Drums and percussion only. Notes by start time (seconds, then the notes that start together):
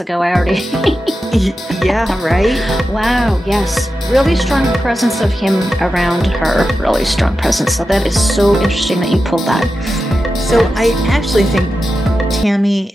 0.35 kick, tambourine, high conga, low conga
0.49 cross-stick
0.59 tambourine, high conga
0.73 tambourine, low conga
0.84 kick, cross-stick, tambourine, high conga, low conga
1.08 tambourine
1.23 tambourine, high conga
1.33 kick, tambourine
1.57 tambourine, high conga
1.71 tambourine, low conga
1.82 kick, cross-stick
2.06 tambourine
2.20 tambourine
2.30 kick, tambourine, high conga, low conga
2.44 cross-stick
2.55 tambourine, high conga
2.69 tambourine, low conga
2.79 kick, cross-stick, high conga, low conga
3.03 tambourine
3.18 tambourine, high conga
3.28 kick, tambourine
3.52 tambourine
3.66 tambourine
3.77 kick, cross-stick, tambourine
4.01 tambourine
4.15 tambourine
4.25 kick, tambourine, high conga, low conga
4.40 cross-stick
4.50 tambourine, high conga
4.64 tambourine, low conga
4.74 kick, cross-stick, high conga, low conga
4.99 tambourine
5.12 tambourine, high conga
5.23 kick, tambourine
5.47 tambourine, high conga
5.61 tambourine, low conga
5.72 kick, cross-stick
5.96 tambourine
6.10 tambourine
6.20 kick, tambourine, high conga, low conga
6.35 cross-stick
6.45 tambourine, high conga
6.58 tambourine, low conga
6.69 kick, cross-stick, high conga, low conga
6.93 tambourine
7.08 tambourine, high conga
7.18 kick, tambourine
7.42 tambourine
7.56 tambourine
7.66 kick, cross-stick, tambourine
7.92 tambourine
8.05 tambourine
8.16 kick, tambourine, high conga, low conga
8.30 cross-stick
8.40 tambourine, high conga
8.53 tambourine, low conga
8.64 kick, cross-stick, high conga, low conga
8.89 tambourine
9.03 tambourine, high conga
9.13 kick, tambourine
9.38 tambourine, high conga
9.52 tambourine, low conga
9.62 kick, cross-stick, tambourine
9.87 mid tom, tambourine
10.01 tambourine
10.11 kick, tambourine, high conga, low conga
10.25 cross-stick
10.35 tambourine, high conga
10.49 tambourine, low conga
10.59 kick, cross-stick, tambourine, high conga, low conga
10.84 tambourine
10.97 tambourine, high conga
11.08 kick, tambourine
11.32 mid tom, tambourine
11.46 tambourine
11.57 kick, cross-stick
11.71 mid tom
11.82 tambourine
11.95 tambourine
12.06 kick, tambourine, high conga, low conga
12.20 cross-stick
12.30 tambourine, high conga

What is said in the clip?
ago. I already. yeah, right. wow. Yes. Really I strong presence of him around her. Really strong presence. So that is so interesting that you pulled that. So That is- I actually think Tammy